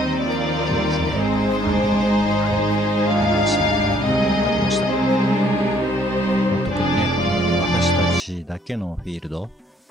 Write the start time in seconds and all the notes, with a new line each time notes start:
Already playing: D#2 D#3 G3 C4 D#4 C5 D#5
0.19 F3 D5
0.24 F4 A#4
0.69 G3
1.15 G#1 G#2 G#3 C4 D#4 G#4 C5
1.63 D4
2.09 G#3 D#4
2.58 D#4
3.08 F3 D4 F5
3.59 G3
4.01 C2 C3 G#3 C4 D#4 G#4 D#5
4.46 A#3
4.90 G#3 C4 D#4 C5
5.35 D4
5.81 G3 C4 D#4 C5
6.70 F1 F2 F3 D4 G#4 D5
7.17 G#3 F4
7.63 F1 F2 F3 D4 G#4
8.10 G#3 F4